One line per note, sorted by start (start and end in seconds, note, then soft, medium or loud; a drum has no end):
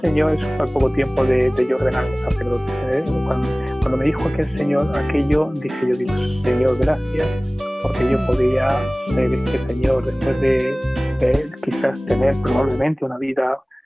0.03 0.77 G1 medium
0.03 3.01 G3 medium
0.03 3.02 D4 medium
0.03 3.03 F#5 medium
0.03 closed hi-hat medium
0.03 cabasa medium
0.07 0.85 F#4 loud
0.07 3.04 B4 medium
0.29 closed hi-hat soft
0.29 cabasa medium
0.42 0.55 G3 medium
0.42 0.55 D4 medium
0.42 0.55 F#4 medium
0.42 0.56 B4 medium
0.42 closed hi-hat medium
0.42 cabasa soft
0.66 closed hi-hat medium
0.66 cabasa medium
0.80 1.15 A1 medium
0.80 1.55 G4 loud
0.80 kick loud
0.80 cross-stick medium
0.80 closed hi-hat medium
0.80 cabasa medium
1.03 closed hi-hat soft
1.03 cabasa soft
1.17 1.53 G1 medium
1.17 1.30 G3 medium
1.17 1.30 D4 medium
1.17 1.31 F#4 medium
1.17 1.31 B4 medium
1.17 closed hi-hat medium
1.17 cabasa soft
1.41 muted clean electric guitar stroke soft
1.41 closed hi-hat soft
1.41 cabasa medium
1.53 1.61 G#4 medium
1.53 closed hi-hat loud
1.53 cabasa medium
1.60 2.38 A4 loud
1.78 1.93 A1 medium
1.78 closed hi-hat medium
1.78 cabasa soft
1.92 2.28 B1 medium
1.92 2.05 G3 medium
1.92 2.06 D4 medium
1.92 2.06 F#4 medium
1.92 2.06 B4 medium
1.92 closed hi-hat medium
1.92 cabasa soft
2.17 closed hi-hat soft
2.17 cabasa medium
2.30 2.88 G1 medium
2.30 kick loud
2.30 cross-stick loud
2.30 closed hi-hat medium
2.30 cabasa medium
2.36 3.09 G4 loud
2.54 closed hi-hat medium
2.54 cabasa soft
2.68 2.81 G3 medium
2.68 2.81 D4 medium
2.68 2.81 F#4 medium
2.68 2.81 B4 medium
2.68 closed hi-hat medium
2.68 cabasa soft
2.92 closed hi-hat soft
2.92 cabasa medium
3.04 3.79 C2 loud
3.04 4.53 G3 medium
3.04 4.54 C4 medium
3.04 4.55 E4 medium
3.04 closed hi-hat medium
3.04 cabasa medium
3.10 3.86 G4 loud
3.10 4.56 B4 medium
3.30 closed hi-hat soft
3.30 cabasa soft
3.43 3.56 B3 medium
3.43 3.57 E4 medium
3.43 3.57 G4 medium
3.43 3.57 B4 medium
3.43 closed hi-hat medium
3.43 cabasa medium
3.67 closed hi-hat medium
3.67 cabasa medium
3.82 4.17 A1 medium
3.82 4.34 A4 loud
3.82 kick loud
3.82 cross-stick loud
3.82 closed hi-hat medium
3.82 cabasa medium
4.05 closed hi-hat medium
4.05 cabasa soft
4.19 4.54 B1 medium
4.19 4.32 B3 medium
4.19 4.32 E4 medium
4.19 4.32 G4 medium
4.19 4.32 B4 medium
4.19 closed hi-hat medium
4.19 cabasa soft
4.42 muted clean electric guitar stroke soft
4.42 closed hi-hat soft
4.42 cabasa medium
4.55 6.03 G3 medium
4.55 6.04 D4 medium
4.55 6.05 E4 medium
4.55 closed hi-hat loud
4.55 cabasa medium
4.60 5.68 G4 medium
4.60 6.07 C5 medium
4.79 4.94 D2 medium
4.79 closed hi-hat medium
4.79 cabasa soft
4.94 5.29 D2 medium
4.94 5.07 G3 medium
4.94 5.07 C4 medium
4.94 5.07 E4 medium
4.94 5.08 A4 medium
4.94 closed hi-hat medium
4.94 cabasa soft
5.18 closed hi-hat soft
5.18 cabasa medium
5.32 kick medium
5.32 cross-stick loud
5.32 closed hi-hat medium
5.32 cabasa medium
5.55 closed hi-hat medium
5.55 cabasa soft
5.69 5.82 G3 medium
5.69 5.82 C4 medium
5.69 5.83 E4 medium
5.69 5.83 A4 medium
5.69 closed hi-hat medium
5.69 cabasa soft
5.93 cross-stick medium
5.93 closed hi-hat soft
5.93 cabasa medium
6.05 6.80 G1 loud
6.05 9.03 G3 medium
6.05 9.04 D4 medium
6.05 6.25 F#4 medium
6.05 9.05 F#4 medium
6.05 crash medium
6.05 cabasa medium
6.11 6.18 A#4 medium
6.18 9.10 B4 medium
6.31 closed hi-hat soft
6.31 cabasa medium
6.44 6.57 G3 medium
6.44 6.57 D4 medium
6.44 6.58 F#4 medium
6.44 6.87 A4 medium
6.44 6.58 B4 medium
6.44 closed hi-hat medium
6.44 cabasa medium
6.68 closed hi-hat medium
6.68 cabasa medium
6.82 7.18 A1 medium
6.82 7.22 B4 medium
6.82 kick loud
6.82 snare loud
6.82 closed hi-hat loud
6.82 cabasa medium
7.05 closed hi-hat medium
7.05 cabasa medium
7.19 7.56 G1 medium
7.19 7.32 G3 medium
7.19 7.33 D4 medium
7.19 7.33 F#4 medium
7.19 7.33 B4 medium
7.19 7.39 B4 medium
7.19 closed hi-hat medium
7.19 cabasa soft
7.43 closed hi-hat soft
7.43 cabasa medium
7.58 7.99 D5 loud
7.58 closed hi-hat loud
7.58 cabasa medium
7.81 7.96 A1 medium
7.81 closed hi-hat medium
7.81 cabasa medium
7.94 8.31 B1 medium
7.94 8.07 G3 medium
7.94 8.08 D4 loud
7.94 8.08 F#4 loud
7.94 8.08 B4 loud
7.94 8.35 E5 loud
7.94 closed hi-hat medium
7.94 cabasa soft
8.18 muted clean electric guitar stroke soft
8.18 closed hi-hat soft
8.18 cabasa medium
8.32 8.90 G1 loud
8.32 9.12 D5 loud
8.32 kick loud
8.32 snare loud
8.32 closed hi-hat medium
8.32 cabasa medium
8.56 closed hi-hat medium
8.56 cabasa soft
8.70 8.83 G3 medium
8.70 8.83 D4 medium
8.70 8.83 F#4 medium
8.70 8.84 B4 medium
8.70 closed hi-hat medium
8.70 cabasa soft
8.93 closed hi-hat medium
8.93 cabasa medium
9.07 9.81 C2 loud
9.07 11.67 G3 medium
9.07 11.68 C4 medium
9.07 9.18 D#4 medium
9.07 9.46 A4 loud
9.07 closed hi-hat medium
9.07 cabasa medium
9.13 11.70 G4 medium
9.17 11.72 E4 medium
9.32 closed hi-hat soft
9.32 cabasa medium
9.46 9.58 B3 medium
9.46 9.59 E4 medium
9.46 9.59 G4 medium
9.46 9.63 B4 medium
9.46 9.59 B4 medium
9.46 closed hi-hat medium
9.46 cabasa soft
9.69 closed hi-hat medium
9.69 cabasa medium
9.83 10.18 A1 medium
9.83 11.69 C5 loud
9.83 kick loud
9.83 snare loud
9.83 closed hi-hat loud
9.83 cabasa medium
10.07 closed hi-hat medium
10.07 cabasa soft
10.21 10.56 B1 loud
10.21 10.34 B3 medium
10.21 10.34 E4 medium
10.21 10.34 G4 medium
10.21 10.35 B4 medium
10.21 closed hi-hat medium
10.21 cabasa soft
10.45 closed hi-hat soft
10.45 cabasa medium
10.60 closed hi-hat loud
10.60 cabasa medium
10.82 10.96 C2 medium
10.82 closed hi-hat medium
10.82 cabasa soft
10.96 11.31 C2 medium
10.96 11.09 B3 medium
10.96 11.09 E4 medium
10.96 11.09 G4 loud
10.96 11.10 B4 loud
10.96 closed hi-hat loud
10.96 cabasa medium
11.20 muted clean electric guitar stroke soft
11.20 closed hi-hat soft
11.20 cabasa medium
11.34 kick loud
11.34 snare loud
11.34 closed hi-hat medium
11.34 cabasa medium
11.56 closed hi-hat medium
11.56 cabasa soft
11.71 12.06 G3 medium
11.71 11.84 B3 medium
11.71 12.10 C4 medium
11.71 11.84 E4 medium
11.71 12.10 E4 medium
11.71 11.84 G4 medium
11.71 11.85 B4 loud
11.71 12.11 B4 medium
11.71 closed hi-hat medium
11.71 cabasa soft
11.95 closed hi-hat medium
11.95 cabasa medium
12.07 12.81 G1 loud
12.07 12.82 G3 medium
12.07 12.82 D4 medium
12.07 12.50 F#4 medium
12.07 closed hi-hat medium
12.07 cabasa medium
12.12 12.82 F#4 medium
12.12 12.82 B4 medium
12.32 closed hi-hat soft
12.32 cabasa medium
12.46 12.59 B3 medium
12.46 12.59 D4 medium
12.46 12.60 F#4 medium
12.46 12.82 A4 medium
12.46 12.60 B4 medium
12.46 closed hi-hat medium
12.46 cabasa medium
12.70 closed hi-hat medium
12.70 cabasa medium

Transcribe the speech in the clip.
señor, eso fue al poco tiempo de, yo ordenarme sacerdote, ¿eh? cuando, me dijo aquel señor aquello, dije yo, digo, Señor, gracias, porque yo mm. podía ser este señor después de, quizás tener probablemente una vida